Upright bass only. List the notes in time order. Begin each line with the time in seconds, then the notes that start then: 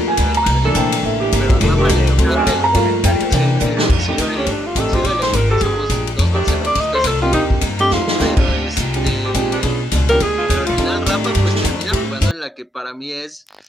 Already playing: D#2
0.18 D2
0.46 C2
0.75 A#1
1.03 A1
1.32 G1
1.60 F1
1.90 C2
2.18 D2
2.47 F#2
2.75 G2
3.04 F2
3.21 muted upright bass stroke
3.32 C3
3.61 A#2
3.89 F2
4.18 D2
4.47 G1
4.75 A1
5.05 A#1
5.33 G#1
5.61 G1
5.90 A#1
6.18 F2
6.47 D#2
6.76 D2
7.04 C2
7.33 D#2
7.62 G2
7.91 F2
8.20 D#2
8.48 D2
8.77 C2
9.06 G#1
9.34 A#1
9.63 B1
9.92 C#2
10.20 D2
10.49 E2
10.60 D2
10.69 B1
10.78 F2
11.06 A2
11.36 G2
11.64 F2
11.93 A2
12.21 G2